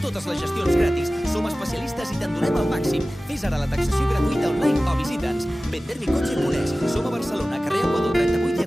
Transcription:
0.00 0.36 G2 medium
0.25 0.41 D4 medium
0.37 0.80 F2 medium
0.37 0.67 G4 medium
0.37 hi-hat pedal medium
0.37 ride medium
0.65 0.79 D3 medium
0.65 0.79 G3 medium
0.65 0.79 C4 medium
0.65 0.79 F4 medium
0.65 1.27 F4 medium
0.65 kick medium
0.65 ride medium
0.80 1.23 D#2 medium
1.24 1.67 D2 medium
1.24 1.56 D#4 medium
1.24 hi-hat pedal soft
1.24 ride medium
1.54 1.71 C4 medium
1.54 ride soft
1.68 1.95 A#1 medium
1.68 2.00 A#3 medium
1.68 ride soft
1.97 2.13 C4 medium
1.97 muted upright bass stroke soft
1.97 snare soft
2.12 2.55 A1 medium
2.12 2.82 D4 medium
2.12 hi-hat pedal medium
2.12 ride medium
2.41 2.83 D#3 medium
2.41 2.82 F3 medium
2.41 2.82 A#3 medium
2.41 2.83 A4 medium
2.56 2.98 A#1 medium
2.56 ride medium
2.85 2.99 D3 medium
2.85 2.99 G3 medium
2.85 2.99 C4 medium
2.85 2.99 F4 medium
2.99 3.42 G1 medium
2.99 hi-hat pedal soft
2.99 ride medium
3.29 ride soft
3.44 3.87 F1 medium
3.44 ride medium
3.73 kick soft
3.73 ride medium
3.78 3.84 F4 medium
3.88 4.31 C2 medium
3.88 hi-hat pedal soft
3.92 4.31 G4 medium
4.17 4.59 D#3 medium
4.17 4.59 A3 soft
4.17 4.59 D4 medium
4.17 4.59 G4 medium
4.17 ride soft
4.32 4.59 A#1 medium
4.32 4.61 F4 medium
4.32 ride medium
4.61 4.75 D3 medium
4.61 4.75 G3 medium
4.61 4.75 C4 medium
4.61 4.75 D4 medium
4.61 4.80 D4 medium
4.61 muted upright bass stroke soft
4.75 5.02 C2 medium
4.75 5.08 C4 medium
4.75 hi-hat pedal soft
4.75 ride medium
5.04 5.21 D4 medium
5.04 snare soft
5.04 ride soft
5.18 5.62 D2 medium
5.18 5.62 F4 medium
5.18 ride medium
5.48 kick medium
5.63 6.06 D#2 medium
5.63 hi-hat pedal medium
5.63 ride medium
5.93 ride soft
6.07 6.23 D2 medium
6.07 6.33 C#3 medium
6.07 6.34 F#3 medium
6.07 6.34 B3 medium
6.07 6.34 E4 medium
6.07 ride medium
6.22 6.36 A#1 soft
6.22 snare soft
6.36 6.50 F1 medium
6.36 6.75 D3 medium
6.36 6.75 G3 medium
6.36 6.75 C4 medium
6.36 6.75 F4 medium
6.36 snare soft
6.51 6.78 F2 medium
6.51 hi-hat pedal medium
6.51 ride medium
6.81 7.37 C3 medium
6.81 7.37 F3 medium
6.81 7.37 A#3 medium
6.81 7.37 D#4 medium
6.81 muted upright bass stroke soft
6.81 ride soft
6.95 7.22 A#2 medium
6.95 ride medium
7.18 7.28 C#4 medium
7.24 7.69 D4 medium
7.24 muted upright bass stroke soft
7.39 7.82 G2 medium
7.39 hi-hat pedal medium
7.39 ride medium
7.70 8.11 G4 loud
7.83 7.98 F2 medium
7.83 8.50 F3 medium
7.83 8.50 A#3 medium
7.83 8.51 D#4 medium
7.83 8.51 A4 medium
7.83 ride medium
7.98 8.12 D2 medium
8.13 8.26 A#1 medium
8.13 8.55 F4 medium
8.28 8.63 D#2 medium
8.28 hi-hat pedal soft
8.28 ride medium
8.57 8.63 F3 medium
8.57 8.63 G3 medium
8.57 8.63 C4 medium
8.57 8.63 D#4 medium
8.57 8.63 F4 medium
8.57 ride soft

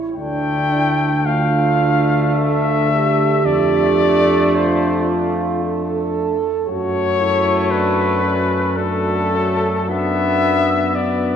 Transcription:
0.00 0.16 E4 medium
0.15 3.48 D2 medium
0.15 1.22 A3 medium
0.15 1.22 D4 medium
0.15 0.71 D4 medium
0.15 1.27 G5 loud
0.73 1.11 E4 medium
1.26 3.41 A3 medium
1.26 3.41 D4 medium
1.26 2.33 F4 medium
1.26 2.35 F5 medium
2.35 2.91 A4 medium
2.35 3.47 E5 loud
2.90 4.55 G4 medium
3.45 6.42 F2 medium
3.45 6.38 A3 medium
3.45 6.38 D4 medium
3.45 4.57 D5 loud
4.56 5.64 F4 medium
4.56 5.10 C5 medium
5.63 6.66 A4 medium
6.67 11.36 F#2 medium
6.67 8.73 A3 medium
6.67 8.72 F#4 medium
6.67 7.20 F#4 medium
6.67 7.73 C#5 loud
7.20 7.72 E4 medium
7.71 8.23 D4 medium
7.71 8.78 B4 loud
8.23 8.76 C#4 medium
8.76 9.91 A3 medium
8.76 9.33 D4 medium
8.76 9.91 F#4 medium
8.76 9.89 A4 loud
9.34 9.74 C#4 medium
9.90 10.94 B3 medium
9.90 11.36 B3 medium
9.90 10.95 D4 medium
9.90 10.97 E5 loud
10.95 11.36 B3 medium
10.95 11.36 D4 medium
10.95 11.36 D5 medium

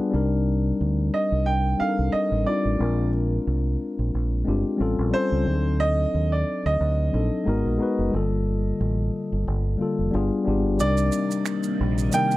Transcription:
0.00 0.11 G3 medium
0.00 0.14 B3 medium
0.00 0.13 D4 medium
0.00 0.14 F4 medium
0.00 0.14 G#4 medium
0.00 0.12 B4 medium
0.11 0.71 C2 medium
0.11 1.38 G3 medium
0.11 1.38 C4 medium
0.11 1.39 D4 medium
0.11 1.40 D#4 medium
0.16 1.40 A#4 medium
0.81 1.09 D2 medium
1.14 1.44 D#5 medium
1.32 1.74 C2 medium
1.46 1.80 G5 medium
1.78 2.41 G3 medium
1.78 2.42 C4 soft
1.78 2.43 D4 medium
1.78 2.43 D#4 medium
1.78 2.10 F5 medium
1.78 muted fingered electric bass stroke soft
1.82 1.88 A4 soft
1.89 2.47 A#4 medium
1.99 2.11 C2 medium
2.12 2.43 D#5 medium
2.12 muted fingered electric bass stroke soft
2.32 2.44 A1 medium
2.44 2.76 G3 medium
2.44 2.77 C4 medium
2.44 2.78 D4 medium
2.44 2.78 D#4 medium
2.44 3.09 D5 medium
2.49 2.79 F4 medium
2.65 2.78 A1 medium
2.77 3.38 A#1 loud
2.77 4.04 G#3 medium
2.77 4.05 C4 medium
2.77 4.06 D4 medium
2.77 4.06 F4 medium
2.82 4.07 A#4 medium
3.47 3.76 C2 medium
3.99 4.11 A#1 medium
4.14 4.43 A#1 medium
4.44 4.63 G1 medium
4.44 4.78 G#3 medium
4.44 4.77 C4 medium
4.44 4.79 D4 medium
4.44 4.80 F4 medium
4.49 4.81 G4 medium
4.77 4.96 A1 medium
4.77 5.09 G3 medium
4.77 5.10 C4 medium
4.77 5.11 C#4 medium
4.77 5.11 F4 medium
4.82 5.12 A4 loud
4.99 5.11 A#1 medium
5.11 5.43 G3 medium
5.11 5.44 C4 medium
5.11 5.44 C#4 medium
5.11 5.45 F4 medium
5.11 5.81 C5 loud
5.16 5.45 A4 medium
5.32 5.45 C#2 medium
5.44 6.05 D2 medium
5.44 6.71 F#3 medium
5.44 6.72 C4 medium
5.44 6.72 D4 medium
5.44 6.73 D#4 medium
5.49 5.54 G#4 medium
5.55 6.77 A4 medium
5.80 6.32 D#5 loud
6.14 6.43 D#2 medium
6.32 6.62 D5 medium
6.66 6.78 D2 medium
6.66 10.09 D#5 medium
6.81 7.09 D2 medium
7.11 7.29 A#1 loud
7.11 7.45 F#3 medium
7.11 7.45 C4 medium
7.11 7.46 D4 medium
7.11 7.45 D#4 medium
7.16 7.47 A4 medium
7.44 7.62 G#1 medium
7.44 7.76 G#3 medium
7.44 7.77 B3 medium
7.44 7.78 D#4 medium
7.44 7.78 F#4 medium
7.49 7.79 A#4 medium
7.66 7.78 A#1 medium
7.78 8.10 G#3 medium
7.78 8.10 B3 medium
7.78 8.11 D#4 medium
7.78 8.12 F#4 medium
7.83 8.12 B4 medium
7.99 8.11 F#1 medium
8.11 8.71 G1 medium
8.11 9.39 D3 medium
8.11 9.38 G3 medium
8.11 9.39 A#3 medium
8.11 9.40 F4 medium
8.16 9.40 A4 medium
8.81 9.09 A1 medium
9.32 9.45 G1 medium
9.48 9.76 G1 medium
9.78 10.13 D3 medium
9.78 10.10 G3 medium
9.78 10.12 A#3 medium
9.78 10.13 F4 medium
9.78 muted fingered electric bass stroke soft
9.82 10.14 A4 medium
9.99 10.11 F1 medium
10.11 10.29 G1 medium
10.11 10.43 G3 medium
10.11 10.44 B3 medium
10.11 10.44 D4 medium
10.11 10.45 F4 medium
10.16 10.46 G#4 medium
10.44 10.66 G#1 medium
10.44 10.76 G3 medium
10.44 10.77 B3 medium
10.44 10.78 D4 medium
10.44 10.78 F4 medium
10.49 10.79 G4 medium
10.66 10.78 G1 medium
10.77 11.09 C2 loud
10.77 12.36 C3 medium
10.77 12.36 D#3 medium
10.77 12.04 G3 medium
10.77 12.36 A#3 medium
10.77 12.05 C4 medium
10.77 12.06 D4 medium
10.77 12.06 D#4 medium
10.77 12.17 D5 loud
10.77 maracas medium
10.82 12.07 A#4 medium
10.97 maracas soft
11.12 maracas soft
11.31 maracas medium
11.46 finger snap medium
11.46 maracas medium
11.63 maracas soft
11.81 12.09 A#1 medium
11.98 maracas medium
12.11 12.36 C3 medium
12.11 12.36 G3 medium
12.11 12.36 A#3 medium
12.11 12.36 D#4 medium
12.11 12.36 G5 loud
12.11 maracas medium
12.15 12.36 A#4 medium
12.31 maracas soft

